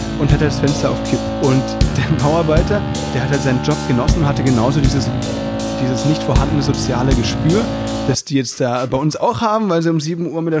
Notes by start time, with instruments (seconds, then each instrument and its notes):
Already playing: fingered electric bass A1
0.29 kick, closed hi-hat
0.67 closed hi-hat
1.05 closed hi-hat
1.43 closed hi-hat
1.81 fingered electric bass D2, kick, closed hi-hat
2.19 closed hi-hat
2.57 kick, closed hi-hat
2.95 closed hi-hat
3.33 closed hi-hat
3.71 closed hi-hat
4.08 fingered electric bass A1, kick, closed hi-hat
4.47 closed hi-hat
4.84 kick, closed hi-hat
5.22 closed hi-hat
5.60 closed hi-hat
5.98 closed hi-hat
6.36 fingered electric bass A1, kick, closed hi-hat
6.74 closed hi-hat
7.11 kick, closed hi-hat
7.49 closed hi-hat
7.87 closed hi-hat